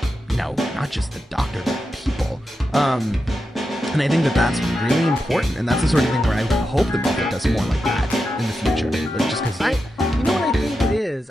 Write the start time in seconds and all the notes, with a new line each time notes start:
0.03 kick, closed hi-hat
0.30 kick, closed hi-hat
0.58 snare, closed hi-hat
0.84 closed hi-hat
0.98 kick
1.11 closed hi-hat
1.38 kick, snare, closed hi-hat
1.53 snare
1.66 snare, closed hi-hat
1.93 closed hi-hat
2.06 kick, snare
2.20 kick, closed hi-hat
2.47 closed hi-hat
2.60 kick
2.74 snare, closed hi-hat
3.00 closed hi-hat
3.14 kick
3.27 kick, snare
3.55 snare
3.69 snare
3.82 snare
4.09 snare
4.22 snare
4.35 A#1 C4 D4 G#4, kick, crash
4.49 muted clean electric guitar stroke
4.62 A#1, muted clean electric guitar stroke, closed hi-hat
4.75 C4 D4 G#4
4.89 A#2, muted clean electric guitar stroke, snare, clap, closed hi-hat
5.02 C4 D4 G#4
5.16 muted clean electric guitar stroke, muted slap bass stroke, clap, closed hi-hat
5.30 A#2, muted clean electric guitar stroke, closed hi-hat
5.43 muted clean electric guitar stroke, kick, closed hi-hat
5.56 muted clean electric guitar stroke
5.70 A#1 C4 D4 G#4, snare, closed hi-hat
5.83 muted clean electric guitar stroke, kick, snare
5.96 D2, muted clean electric guitar stroke, snare, clap, closed hi-hat
6.09 C4 D4 A#4
6.23 A1, muted clean electric guitar stroke, kick, open hi-hat
6.36 muted clean electric guitar stroke, snare, closed hi-hat
6.49 A#1 C4 D4 G#4, kick, closed hi-hat
6.64 muted clean electric guitar stroke
6.77 A#1, muted clean electric guitar stroke, kick, closed hi-hat
6.89 C4 D4 G#4
7.03 muted clean electric guitar stroke, muted slap bass stroke, snare, clap, closed hi-hat
7.16 A#2 C4 D4 G#4
7.31 closed hi-hat
7.44 D2, muted clean electric guitar stroke, kick, closed hi-hat
7.57 A#1, muted clean electric guitar stroke, closed hi-hat
7.71 muted clean electric guitar stroke, kick, snare
7.84 A#2 C4 D4 G#4, snare, closed hi-hat
7.98 muted clean electric guitar stroke, kick, snare
8.11 muted clean electric guitar stroke, snare, clap, closed hi-hat
8.25 C4 D4 G#4
8.38 muted clean electric guitar stroke, snare, open hi-hat
8.52 muted clean electric guitar stroke, snare, closed hi-hat
8.65 D#2 C#4 F4 G4, kick, closed hi-hat
8.79 muted clean electric guitar stroke
8.92 D#2, muted clean electric guitar stroke, closed hi-hat
9.05 C#4 F4 G4
9.19 D#3, muted clean electric guitar stroke, snare, clap, closed hi-hat
9.32 C#4 F4 G4
9.46 muted clean electric guitar stroke, muted slap bass stroke, clap, open hi-hat
9.59 D#3, muted clean electric guitar stroke, closed hi-hat
9.72 muted clean electric guitar stroke, kick, closed hi-hat
9.86 muted clean electric guitar stroke
9.98 D#2 C#4 F4 G4, snare, closed hi-hat
10.12 muted clean electric guitar stroke, kick
10.26 G2, muted clean electric guitar stroke, snare, clap, closed hi-hat
10.39 C#4 F4 A#4
10.53 D2, muted clean electric guitar stroke, kick, open hi-hat
10.66 muted clean electric guitar stroke, snare, closed hi-hat
10.79 D#2 C#4 F4 G4, kick, closed hi-hat
10.93 muted clean electric guitar stroke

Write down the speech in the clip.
you know not just the doctor but people um mm-hmm and I think that that's really important. And that's the sort of thing where I hope that Moffat does more like that in the future. Like, just because I, you know what I think it is?